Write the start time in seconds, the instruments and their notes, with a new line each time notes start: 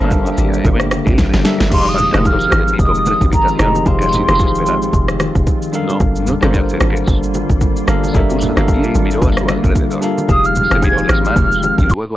Already playing: ambient pad D3 G3 A#3 G4, tine electric piano C5 E5
0.00 log drum bass G1, tine electric piano G3 D4 A4 A#4 F5, cross-stick, high bongo, shaker
0.11 kick, high bongo, shaker
0.26 shaker
0.38 log drum bass G#1, shaker
0.53 shaker
0.65 log drum bass G1, kick, low conga, shaker
0.80 cross-stick, shaker
0.91 cross-stick, low bongo, shaker
1.07 log drum bass G1, kick, shaker
1.18 log drum bass G#1, kick, snare, high bongo, shaker
1.34 log drum bass G1, snare, shaker
1.43 tine electric piano G3 D4 A4 A#4 E5, snare, shaker
1.60 log drum bass G1, snare, low bongo, shaker
1.70 log drum bass F1, ambient pad D#3 G#3 C4 F4, tine electric piano F3 D#4 G4 G#4 F5, soft synth lead C6, kick, crash, low conga
1.87 soft synth lead D#6, shaker
1.98 low conga, shaker
2.13 log drum bass F1, tine electric piano F3 D#4 G4 G#4 A#4, cross-stick, high bongo, shaker
2.25 soft synth lead F6, kick, high bongo, shaker
2.41 shaker
2.52 log drum bass G#1, cross-stick, shaker
2.68 shaker
2.79 log drum bass F1, soft synth lead D#6, kick, low conga, shaker
2.95 shaker
3.06 low bongo, shaker
3.21 log drum bass G#1, kick, shaker
3.32 soft synth lead A#5, kick, high bongo, shaker
3.48 shaker
3.58 log drum bass F1, tine electric piano F3 D#4 G4 G#4 D#5, cross-stick, shaker
3.75 low bongo, shaker
3.85 log drum bass F1, tine electric piano F3 D#4 G4 G#4 F5, soft synth lead C6, kick, low conga, shaker
4.02 shaker
4.13 low conga, shaker
4.27 log drum bass F1, tine electric piano F3 D#4 G4 G#4 F5, cross-stick, high bongo, shaker
4.39 kick, high bongo, shaker
4.55 shaker
4.66 log drum bass G#1, shaker
4.82 shaker
4.93 log drum bass F1, kick, low conga, shaker
5.08 cross-stick, shaker
5.20 cross-stick, low bongo, shaker
5.35 log drum bass F1, kick, shaker
5.47 kick, high bongo, shaker
5.62 shaker
5.72 ambient pad D3 G3 A#3, tine electric piano G3 D4 A4 A#4 F5, shaker
5.89 low bongo, shaker
6.00 log drum bass G1, kick, low conga, shaker
6.16 shaker
6.27 low conga, shaker
6.41 log drum bass G1, tine electric piano G3 D4 A4 A#4 C5, cross-stick, high bongo, shaker
6.54 kick, high bongo, shaker
6.69 shaker
6.81 log drum bass G#1, cross-stick, shaker
6.96 shaker
7.07 log drum bass G1, kick, low conga, shaker
7.23 shaker
7.34 low bongo, shaker
7.50 log drum bass G#1, kick, shaker
7.61 kick, high bongo, shaker
7.76 shaker
7.86 log drum bass G1, tine electric piano G3 D4 A4 A#4 F5, cross-stick, shaker
8.04 low bongo, shaker
8.13 log drum bass G1, tine electric piano G3 D4 A4 A#4 E5, kick, low conga, shaker
8.30 shaker
8.41 low bongo, low conga, shaker
8.55 log drum bass G1, tine electric piano G3 D4 A4 A#4 F5, cross-stick, high bongo, low bongo, shaker
8.68 kick, high bongo, shaker
8.84 shaker
8.95 log drum bass G#1, high bongo, shaker
9.11 shaker
9.22 log drum bass G1, kick, low conga, shaker
9.37 cross-stick, shaker
9.48 cross-stick, low bongo, shaker
9.64 log drum bass G1, kick, shaker
9.75 kick, high bongo, shaker
9.91 shaker
10.01 tine electric piano G3 D4 A4 A#4 F5, shaker
10.18 low bongo, shaker
10.27 log drum bass F1, ambient pad D#3 G#3 C4, tine electric piano F3 D#4 G4 G#4 F5, soft synth lead D#6, kick, low conga, shaker
10.44 soft synth lead F6, shaker
10.55 low conga, shaker
10.70 log drum bass F1, tine electric piano F3 D#4 G4 G#4 F5, cross-stick, high bongo, shaker
10.82 soft synth lead G#6, kick, high bongo, shaker
10.98 shaker
11.09 log drum bass G#1, soft synth lead F6, cross-stick, shaker
11.25 shaker
11.36 log drum bass F1, kick, low conga, shaker
11.52 shaker
11.63 low bongo, shaker
11.78 log drum bass G#1, kick, shaker
11.89 kick, high bongo, shaker